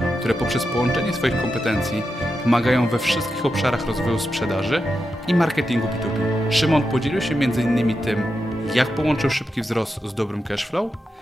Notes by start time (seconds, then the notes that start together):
Already playing: F3
0.00 F2 F3 D4 D5 D6 A6
0.42 F1 F2 F3 D4 D5 A6
0.86 F1 F2 F3 D4 D5 A6
1.31 F1 F2 F3 D4 D5 E5 E6 A6
1.75 F1 F2 F3 D4 D5 D6 A6
2.20 F1 F2 F3 D4 D5 A6
2.63 G1 G2 E3 D4 C5 D5 C6 A#6
3.07 G1 G2 E3 D4 D5 A#6
3.52 G1 G2 E3 D4 A#4 D5 A#5 A#6
3.96 G1 G2 E3 D4 D5 A#6
4.40 G1 G2 E3 D4 D5 A#6
4.85 G1 G2 E3 D4 D5 A#6
5.28 A1 A2 A3 C#4 E4 C#5 E5 A6
5.74 A3 C#5 A6
6.20 A3 C#5 A6
6.66 A3 G4 C#5 G5 A6
7.14 A#1 A#2 F3 A3 D4 F4 D5 F5 A6
7.65 F3 D5 A6
8.15 A1 A2 E3 A3 C#4 E4 C#5 E5 A6
8.67 E3 E5 A6
9.17 E3 E5 A6